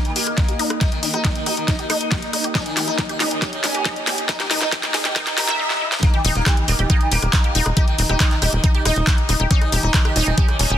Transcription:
Already playing: A#3 A#4 D#5 D#6
0.05 D#3, closed hi-hat
0.16 A#3 G4, open hi-hat
0.27 cross-stick, closed hi-hat
0.38 D#4, kick, snare, closed hi-hat
0.48 G4, closed hi-hat
0.59 D#4, open hi-hat
0.70 cross-stick, closed hi-hat
0.81 D#4 G4, kick, snare, closed hi-hat
0.92 D#3, closed hi-hat
1.03 D#3 D#4, open hi-hat
1.14 D#4 G4, cross-stick, closed hi-hat
1.25 D#3 D#4, kick, snare, closed hi-hat
1.35 D#3, closed hi-hat
1.46 D#4 G4, cross-stick, open hi-hat
1.57 D#3, closed hi-hat
1.68 D#4, kick, snare, closed hi-hat
1.79 D#3 G4, closed hi-hat
1.90 D#4, cross-stick, open hi-hat
2.01 closed hi-hat
2.12 G4, kick, snare, closed hi-hat
2.22 closed hi-hat
2.33 D#4, cross-stick, open hi-hat
2.44 G4, closed hi-hat
2.55 C#4 D#4, kick, snare, closed hi-hat
2.66 D#3, closed hi-hat
2.77 D#3 G4, snare, open hi-hat
2.88 D#4, closed hi-hat
2.98 D#3 D#4, kick, snare, closed hi-hat
3.09 D#3 G4, closed hi-hat
3.20 C#4 D#4, snare, open hi-hat
3.31 D#3, closed hi-hat
3.42 C#4 G4, kick, snare, closed hi-hat
3.53 D#3, closed hi-hat
3.64 C#4 D#4, snare, open hi-hat
3.75 G4, closed hi-hat
3.85 D#4, kick, snare, closed hi-hat
3.96 closed hi-hat
4.07 G4, snare, open hi-hat
4.18 closed hi-hat
4.29 D#4, kick, snare, closed hi-hat
4.40 D#3 G4, snare, closed hi-hat
4.51 D#3 D#4, snare, open hi-hat
4.62 D#4, snare, closed hi-hat
4.72 D#3 G4, kick, snare, closed hi-hat
4.83 D#3, snare, closed hi-hat
4.94 D#4 G#4, snare, open hi-hat
5.05 D#3 G4, snare, closed hi-hat
5.16 D#4 A#4, kick, snare, closed hi-hat, swell
5.27 D#3, snare, closed hi-hat
5.38 G4 A#4, snare, open hi-hat
5.48 E5, snare, closed hi-hat
5.59 D#4
5.70 snare
5.81 E4, mid tom
5.92 snare
6.03 A#3 D#4, kick, cross-stick, closed hi-hat
6.14 D#3 G4, closed hi-hat
6.25 D#1 D#3 D#4, open hi-hat
6.35 D#1 A#3, closed hi-hat
6.46 D#3 G4, kick, cross-stick, clap, closed hi-hat
6.57 D#3, closed hi-hat
6.68 D#1 A#3 D#4, open hi-hat
6.79 D#1 D#3 G4, closed hi-hat
6.90 A#3 D#4, kick, cross-stick, closed hi-hat
7.01 D#3, closed hi-hat
7.12 D#1 A#3 G4, open hi-hat
7.22 D#1, cross-stick, closed hi-hat
7.33 D#4, kick, clap, closed hi-hat
7.44 G4, closed hi-hat
7.55 D#1 D#4, open hi-hat
7.66 D#1, cross-stick, closed hi-hat
7.77 D#4 G4, kick, closed hi-hat
7.88 D#3, closed hi-hat
7.98 D#1 D#3 D#4, open hi-hat
8.09 D#1 D#4 G4, cross-stick, closed hi-hat
8.20 D#3 D#4, kick, clap, closed hi-hat
8.31 D#3, clap, closed hi-hat
8.42 D#1 D#4 G4, cross-stick, open hi-hat
8.53 D#1 D#3, closed hi-hat
8.64 D#4, kick, closed hi-hat
8.75 D#3 G4, closed hi-hat
8.85 D#1 D#4, cross-stick, open hi-hat
8.96 D#1, closed hi-hat
9.07 G4, kick, clap, closed hi-hat
9.18 closed hi-hat
9.29 D#1 D#4, cross-stick, open hi-hat
9.40 D#1 G4, closed hi-hat
9.51 C#4 D#4, kick, closed hi-hat
9.62 D#3, cross-stick, closed hi-hat
9.72 D#1 D#3 G4, open hi-hat
9.83 D#1 D#4, closed hi-hat
9.94 D#3 D#4, kick, clap, closed hi-hat
10.05 D#3 G4, cross-stick, closed hi-hat
10.16 D#1 C#4 D#4, open hi-hat
10.27 D#1 D#3, closed hi-hat
10.38 C#4 G4, kick, closed hi-hat
10.48 D#3, cross-stick, closed hi-hat
10.59 D#1 C#4 D#4, open hi-hat
10.70 D#1 G4, closed hi-hat

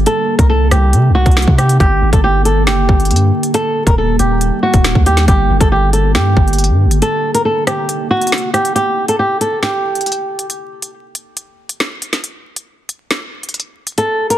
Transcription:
Already playing: A#3
0.06 C3 D#4 A4, closed hi-hat
0.39 C2 A#4, kick, closed hi-hat
0.49 A4
0.71 C2 G4, cross-stick, closed hi-hat
0.93 C3, closed hi-hat
1.09 C2
1.15 F#4
1.26 C2, kick, closed hi-hat
1.31 closed hi-hat
1.37 snare, closed hi-hat
1.42 closed hi-hat
1.48 C3, kick
1.58 G4, cross-stick, closed hi-hat
1.69 closed hi-hat
1.80 G1 D3 G4, kick, closed hi-hat
2.02 G1
2.13 G1 A4, kick, closed hi-hat
2.24 G4
2.45 A4, closed hi-hat
2.67 F#1 G4, snare, closed hi-hat
2.89 G1, kick
3.00 closed hi-hat
3.05 closed hi-hat
3.11 G2, closed hi-hat
3.16 closed hi-hat
3.43 closed hi-hat
3.54 D#3 G3 A4, closed hi-hat
3.87 D#1 A#4, kick, closed hi-hat
3.98 A4
4.19 D#1 G4, closed hi-hat
4.41 closed hi-hat
4.63 F#4
4.74 D#1, kick, closed hi-hat
4.84 snare, closed hi-hat
4.95 D#2, kick
5.06 G4, closed hi-hat
5.17 snare, closed hi-hat
5.28 G1 D3 G4, kick, closed hi-hat
5.50 F#1
5.61 G1 A4, kick, closed hi-hat
5.72 G4
5.93 A4, closed hi-hat
6.15 G2 G4, snare, closed hi-hat
6.37 G1, kick
6.48 closed hi-hat
6.53 closed hi-hat
6.58 closed hi-hat
6.64 closed hi-hat
6.69 G2
6.86 G1
6.91 closed hi-hat
7.02 C3 A#3 D#4 A4, closed hi-hat
7.34 A#4, closed hi-hat
7.45 A4
7.67 G4, cross-stick, closed hi-hat
7.89 closed hi-hat
8.11 F#4
8.22 closed hi-hat
8.27 closed hi-hat
8.32 snare, closed hi-hat
8.38 closed hi-hat
8.54 G4, cross-stick, closed hi-hat
8.65 closed hi-hat
8.75 G4, closed hi-hat
9.08 A4, closed hi-hat
9.19 G4
9.41 A4, closed hi-hat
9.62 G4, snare, closed hi-hat
9.95 closed hi-hat
10.01 closed hi-hat
10.06 closed hi-hat
10.12 closed hi-hat
10.39 closed hi-hat
10.50 closed hi-hat
10.82 closed hi-hat
11.15 closed hi-hat
11.37 closed hi-hat
11.69 closed hi-hat
11.80 snare, closed hi-hat
12.02 closed hi-hat
12.13 snare, closed hi-hat
12.24 closed hi-hat
12.56 closed hi-hat
12.89 closed hi-hat
13.11 snare, closed hi-hat
13.43 closed hi-hat
13.49 closed hi-hat
13.54 closed hi-hat
13.60 closed hi-hat
13.87 closed hi-hat
13.98 A4, closed hi-hat
14.30 A#4, closed hi-hat

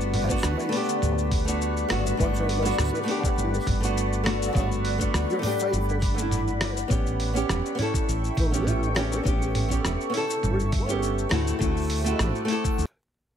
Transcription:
Already playing: G1 G3 A3 B3 D4 F#4 D5 F#5 B5
0.01 shaker
0.14 mid tom, open hi-hat
0.27 A3 B3 D4 F#4, kick, shaker
0.43 D2, cross-stick, shaker
0.59 shaker
0.69 A3 B3, open hi-hat
0.74 D4 G4
0.89 shaker
1.02 D2, mid tom, shaker
1.18 shaker
1.31 kick, open hi-hat
1.45 A3 B3 D4 F#4, shaker
1.61 shaker
1.77 shaker
1.88 G1 A3 B3 D4 F#4, cross-stick, mid tom, open hi-hat
2.06 shaker
2.17 G1 A3 B3 D4, kick, shaker
2.21 F#4
2.36 shaker
2.49 open hi-hat
2.62 A3 B3 D4 F#4, shaker
2.78 D2, cross-stick, mid tom, shaker
2.95 shaker
3.04 A3 B3
3.08 D4 G4, open hi-hat
3.24 kick, shaker
3.37 G1, shaker
3.54 shaker
3.67 G1, kick, mid tom, open hi-hat
3.80 A3 B3 D4, shaker
3.84 F#4
3.97 shaker
4.13 shaker
4.24 A3 B3 D4, cross-stick, open hi-hat
4.28 F#4
4.42 shaker
4.53 G1 A3 B3 D4, kick, mid tom, shaker
4.57 F#4
4.72 shaker
4.85 open hi-hat
4.98 A3 B3 D4 F#4, kick, shaker
5.14 D2, cross-stick, shaker
5.30 shaker
5.39 A3 B3
5.43 D4 G4, mid tom, open hi-hat
5.60 shaker
5.72 G1, shaker
5.89 shaker
6.02 kick, open hi-hat
6.14 A3 B3, shaker
6.19 D4 E4
6.31 mid tom, shaker
6.48 shaker
6.61 cross-stick, open hi-hat
6.77 shaker
6.88 A1 B3 C#4 G4 A4 E5 G5 C#6, kick, mid tom, shaker
7.06 shaker
7.20 open hi-hat
7.33 B3 C#4 G4, shaker
7.49 E1, cross-stick, shaker
7.66 shaker
7.75 B3 C#4, mid tom, open hi-hat
7.80 E4 A4
7.94 kick, shaker
8.08 A1, shaker
8.24 shaker
8.37 A1, kick, open hi-hat
8.51 B3 C#4 G4, shaker
8.67 mid tom, shaker
8.83 shaker
8.95 B3 C#4 G4, cross-stick, open hi-hat
9.12 shaker
9.23 A1 B3 C#4, kick, shaker
9.28 G4
9.42 shaker
9.55 mid tom, open hi-hat
9.69 B3 C#4 G4, kick, shaker
9.85 E1, cross-stick, shaker
10.01 shaker
10.10 B3 C#4
10.14 E4 A4, open hi-hat
10.30 shaker
10.43 G1, mid tom, shaker
10.60 shaker
10.72 kick, open hi-hat
10.86 B3 C#4 G4, shaker
11.03 shaker
11.18 shaker
11.29 D2 A3 C4 E4 F#4 C5 F#5 D6, cross-stick, mid tom, open hi-hat
11.47 shaker
11.59 D2 A3 C4 E4 F#4, kick, shaker
11.77 shaker
11.90 open hi-hat
12.04 A3 C4 E4 F#4, shaker
12.19 A1, cross-stick, mid tom, shaker
12.35 shaker
12.45 A3 C4, open hi-hat
12.50 E4 A4
12.64 kick, shaker
12.78 D2, shaker

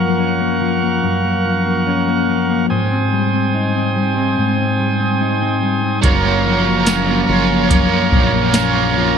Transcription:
Already playing: F#2 F3 A#4 F5 F#5 C#6
0.00 A#3
0.20 C#4
0.40 A#3
0.61 F3
0.82 A#3
1.03 F#2
1.25 A#3
1.46 F3
1.66 A#3
1.87 C#4
2.08 A#3
2.29 F3
2.49 A#3
2.70 G#2 C5 G5 G#5 D#6
2.92 C4
3.12 G3
3.34 C4
3.55 D#4
3.75 C4
3.96 G3
4.17 C4
4.38 G#2
4.59 C4
4.79 G3
5.00 C4
5.21 D#4
5.42 C4
5.63 G3
5.84 C4
6.02 F#1 F#2 F#3 A#3 C#4 F4 A#4 C#5 F5 A#5 C#6, kick, closed hi-hat
6.25 A#3
6.45 F3
6.67 A#3
6.87 C#4, snare, closed hi-hat, tambourine
7.08 A#3
7.27 F#1 F3 C#4 F4 C#5
7.50 A#3
7.69 F#2 A#3 C#4 F4 C#5, kick, closed hi-hat
7.92 A#3
8.12 A#1 F3, kick
8.34 A#3
8.52 A#3 C#4 F4 C#5, snare, closed hi-hat, tambourine
8.76 A#3
8.96 F3

